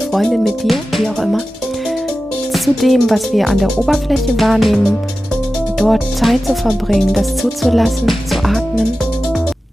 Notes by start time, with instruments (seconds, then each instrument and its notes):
0.00 felt piano D4 D5, closed hi-hat
0.12 closed hi-hat
0.23 felt piano E4 E5, closed hi-hat
0.46 felt piano C4 C5, closed hi-hat
0.58 closed hi-hat
0.70 snare
0.81 closed hi-hat
0.92 felt piano D4 D5, snare
1.04 closed hi-hat
1.16 felt piano E4 E5, closed hi-hat
1.39 closed hi-hat
1.46 closed hi-hat
1.54 closed hi-hat
1.62 felt piano C4 C5, closed hi-hat
1.73 closed hi-hat
1.85 felt piano E4 E5, closed hi-hat
1.97 closed hi-hat
2.08 felt piano D4 D5, closed hi-hat
2.31 felt piano C4 C5, open hi-hat
2.43 closed hi-hat
2.54 snare
2.66 closed hi-hat
2.77 felt piano A#3 A#4, closed hi-hat
2.89 closed hi-hat
3.00 felt piano A3 A4, closed hi-hat
3.08 closed hi-hat
3.16 closed hi-hat
3.23 felt piano C4 C5, closed hi-hat
3.46 808-style bass G1, felt piano A#3 A#4, closed hi-hat
3.58 closed hi-hat
3.69 felt piano C4 C5, closed hi-hat
3.81 closed hi-hat
3.93 808-style bass G1, felt piano D4 D5, closed hi-hat
4.16 808-style bass G1, felt piano A#3 A#4, closed hi-hat
4.27 closed hi-hat
4.39 snare
4.51 closed hi-hat
4.62 808-style bass D2, felt piano C4 C5, snare
4.73 808-style bass G2, closed hi-hat
4.85 felt piano D4 D5, closed hi-hat
5.08 closed hi-hat
5.16 closed hi-hat
5.23 closed hi-hat
5.31 808-style bass D1, felt piano C4 C5, closed hi-hat
5.43 closed hi-hat
5.54 felt piano E4 E5, closed hi-hat
5.66 closed hi-hat
5.77 felt piano D4 D5, closed hi-hat
6.00 808-style bass D1, felt piano C4 C5, open hi-hat
6.12 closed hi-hat
6.23 808-style bass F1, snare
6.35 closed hi-hat
6.46 felt piano F4 F5, closed hi-hat
6.58 808-style bass C1, closed hi-hat
6.70 closed hi-hat
6.93 808-style bass F1, felt piano D4 D5, closed hi-hat
7.00 closed hi-hat
7.08 closed hi-hat
7.16 808-style bass A1, felt piano C4 C5, closed hi-hat
7.27 closed hi-hat
7.39 felt piano D4 D5, closed hi-hat
7.50 closed hi-hat
7.62 808-style bass E2, felt piano E4 E5, closed hi-hat
7.85 808-style bass A1, felt piano C4 C5, closed hi-hat
7.96 closed hi-hat
8.08 snare
8.20 closed hi-hat
8.31 808-style bass A1, felt piano D4 D5, snare
8.43 kick, closed hi-hat
8.54 felt piano E4 E5, closed hi-hat
8.77 closed hi-hat
8.85 closed hi-hat
8.93 closed hi-hat
9.00 808-style bass A1, felt piano C4 C5, closed hi-hat
9.12 closed hi-hat
9.23 felt piano E4 E5, closed hi-hat
9.35 808-style bass E2, closed hi-hat
9.46 felt piano D4 D5, closed hi-hat